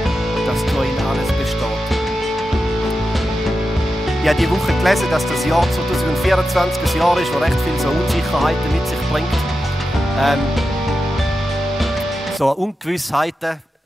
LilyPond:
<<
  \new Staff \with { instrumentName = "Clean electric guitar" } { \time 4/4 \key a \mixolydian \tempo 4 = 97 b'8 b'4. cis''4 a'8 a'8~ | a'2~ a'8 fis'8 a'8 a'8 | b'8 b'4. cis''8 cis''8 b'8 b'8~ | b'2.~ b'8 r8 |
r4 bes'4 d''4 d''4 | }
  \new Staff \with { instrumentName = "Grand piano" } { \time 4/4 \key a \mixolydian << { e''16 r2. r8. | r1 | r1 | r2. b''8 fis''8 |
r1 | } \\ { <a cis' e' a'>8 <a cis' e' a'>4 <a cis' e' g'>2 r8 | <a cis' e' fis'>8 <a cis' e' g'>4 <g a cis' e'>2 <b d' fis' b'>8~ | <b d' fis' b'>8 <b cis' d' fis' b'>4 <b d' fis' b'>2 r8 | <b d' fis' b'>8 <b d' fis' b'>4 <b d' fis' a'>2 r8 |
<bes d' g' bes'>8 <bes d' g' bes'>4 <bes d' g' a''>2 r8 | } >> }
  \new Staff \with { instrumentName = "Grand piano" } { \clef bass \time 4/4 \key a \mixolydian a,4. r2 r8 | a,4. r2 b,8~ | b,4 r2 r8 b,8~ | b,4 r2. |
g,4. r2 r8 | }
  \new Staff \with { instrumentName = "Overdriven electric guitar" } { \time 4/4 \key a \mixolydian <e a cis' a'>8 <a, e a cis' a'>8. <a cis' a'>8. <e a cis' a'>8 <e a cis' a'>8. <a cis' a'>8. | <e a cis' a'>8 <a, e a cis' a'>8. <a cis' a'>8. <e a cis' a'>8 <e a cis' a'>8. <a cis' a'>16 <b, fis b d' fis'>8~ | <b, fis b d' fis'>8 <b, fis b d' fis'>8. <b d' fis'>8. <fis b d' fis'>8 <fis b d' fis'>8. <b d' fis'>8. | <fis b d' fis'>8 <b, fis b d' fis'>8. <b d' fis'>8. <fis b d' fis'>8 <fis b d' fis'>8. <b d' fis'>8. |
<g bes d' g'>8 <g, d g bes d' g'>8. <g bes d' g'>8. <g bes d' g'>8 <g bes d' g'>8. <g bes d' g'>8. | }
  \new Staff \with { instrumentName = "Fingered electric bass" } { \clef bass \time 4/4 \key a \mixolydian a,,8. a,,8. a,,8 a,,2 | a,,8. a,,8. a,,4 cis,8 b,,8 b,,8~ | b,,8. b,,8. b,,8 b,,2 | b,,8. b,,8. b,,4 b,,8 d,8 fis,,8 |
g,,8. g,,8. g,,8 g,,2 | }
  \new DrumStaff \with { instrumentName = "Drums" } \drummode { \time 4/4 <cymc bd>8 hh8 <hh bd sn>8 <hh tomfh>16 tomfh16 <hh bd>8 hh8 <hh bd sn>16 tomfh16 hh16 tomfh16 | <hh bd>16 hh16 hh8 <hh bd sn>8 <hh tomfh>8 <hh bd>8 hh8 <hh bd sn>16 tomfh16 <hh bd>16 tomfh16 | hh8 hh8 <hh bd sn>8 <hh tomfh>8 <hh bd>8 hh8 <hh bd sn>16 tomfh16 hh16 tomfh16 | <hh bd>8 hh8 <hh bd sn>8 <hh tomfh>8 <hh bd>8 hh8 <hh bd sn>16 tomfh16 hh16 tomfh16 |
<hh bd>16 hh16 hh8 <hh bd sn>8 <hh tomfh>8 <hh bd>8 hh8 <hh bd sn>16 tomfh16 hh16 tomfh16 | }
>>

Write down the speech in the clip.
Dass durch ihn alles besteht. Ich habe die Woche gelesen, dass das Jahr 2024 ein Jahr ist, das recht viel so Unsicherheiten mit sich bringt. Ähm, so Ungewissheiten.